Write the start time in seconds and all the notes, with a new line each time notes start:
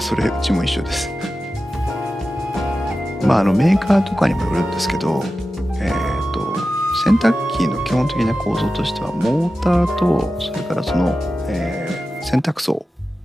Already playing: G#3 F#4 A#4 C5 A#5
0.06 shaker
0.20 C#2 C#3 C4 D#4 E4 A#4, kick, open hi-hat
0.29 F4
0.39 closed hi-hat, shaker
0.54 closed hi-hat, shaker
0.72 shaker
0.88 F5, closed hi-hat, shaker
1.07 closed hi-hat, shaker
1.21 finger snap, snare, closed hi-hat, shaker
1.40 snare, shaker
1.54 C2 G#5, closed hi-hat, shaker
1.72 C2, kick, closed hi-hat, shaker
1.87 C#3 C4 D#4 E4 A#4, closed hi-hat, shaker
1.96 F4
2.05 shaker
2.19 kick, closed hi-hat, shaker
2.24 G#5
2.39 closed hi-hat, shaker
2.54 C#2 C#3 B3 D#4 F4 A#4, finger snap, snare, closed hi-hat, shaker
2.72 shaker
2.87 F1 F5, closed hi-hat
3.05 closed hi-hat, shaker
3.20 F#1 F3 F#3 G#4 A#4, closed hi-hat, shaker
3.24 F#5
3.38 shaker
3.54 G#5, closed hi-hat, shaker
3.72 kick, closed hi-hat, shaker
3.87 finger snap, snare, closed hi-hat, shaker
4.06 shaker
4.20 A#1, closed hi-hat, shaker
4.24 A#5
4.39 A#1, kick, closed hi-hat, shaker
4.54 F#3 F4 G#4 A4, closed hi-hat, shaker
4.63 A#4
4.72 closed hi-hat, shaker
4.86 kick, closed hi-hat, shaker
5.06 closed hi-hat, shaker
5.21 finger snap, snare, closed hi-hat, shaker
5.39 kick, closed hi-hat, shaker
5.54 C2, closed hi-hat, shaker
5.73 snare, closed hi-hat, shaker
5.87 C#2 C#3 C4 D#4 F4 A#4 C#6, kick, closed hi-hat, shaker
6.06 closed hi-hat, shaker
6.21 closed hi-hat, shaker
6.40 closed hi-hat, shaker
6.55 D#6, finger snap, snare, closed hi-hat, shaker
6.73 snare, shaker
6.88 D#2, closed hi-hat, shaker
7.06 D#2 C6, kick, closed hi-hat, shaker
7.20 C3 C#3 D#4 F4 C#5 C#6, closed hi-hat, shaker
7.40 shaker
7.53 kick, closed hi-hat, shaker
7.73 C#6, closed hi-hat, shaker
7.88 C6, finger snap, snare, closed hi-hat, shaker
8.06 closed hi-hat, shaker
8.21 G1, closed hi-hat
8.40 closed hi-hat, shaker
8.54 G#1 G#3 F#4 A#4 C5 A#5, closed hi-hat, shaker
8.73 shaker
8.88 closed hi-hat, shaker
9.06 closed hi-hat, shaker
9.21 A#5, finger snap, snare, closed hi-hat, shaker
9.40 snare, shaker
9.55 C2 C6, closed hi-hat, shaker
9.73 C2, kick, closed hi-hat, shaker
9.87 G#3 F#4 A#4 D5, closed hi-hat, shaker
9.97 D#5
10.05 shaker
10.19 kick, closed hi-hat, shaker
10.39 closed hi-hat, shaker
10.54 A#5, finger snap, snare, closed hi-hat, shaker
10.72 closed hi-hat, shaker
10.86 C#2 C#3 C4 D#4 F4 A#4 D#5, kick, closed hi-hat
11.06 snare, closed hi-hat, shaker
11.21 closed hi-hat, shaker
11.38 closed hi-hat, shaker
11.54 F5, closed hi-hat, shaker
11.72 closed hi-hat, shaker
11.87 finger snap, snare, closed hi-hat, shaker
12.06 shaker
12.20 C2 G#5, closed hi-hat, shaker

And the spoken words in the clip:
それうちも一緒です。まああのメーカーとかにもよるんですけどえっ、ー、と洗濯機の基本的な構造としてはモーターとそれからその、えー、洗濯槽